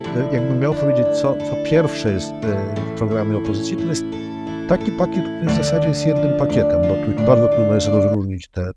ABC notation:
X:1
M:4/4
L:1/8
Q:"Swing 16ths" 1/4=88
K:Dm
V:1 name="Twelve-string acoustic guitar"
D, E D E A E A A,, | A,, E ^C E A E A E | D, D F D F D F D |]
V:2 name="Nylon-string guitar"
[F,E] F, E A, E F, A, E, | [E,^C] E, C A, C E, A, C | F, A, F, A, F, D A, D |]
V:3 name="Cello" clef=bass
z8 | z8 | D,,3 D,,2 A,,2 z |]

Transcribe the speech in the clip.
jakbym miał powiedzieć, co, co pierwsze jest w programie opozycji, to jest taki pakiet, który w zasadzie jest jednym pakietem, bo tu bardzo trudno jest rozróżnić te,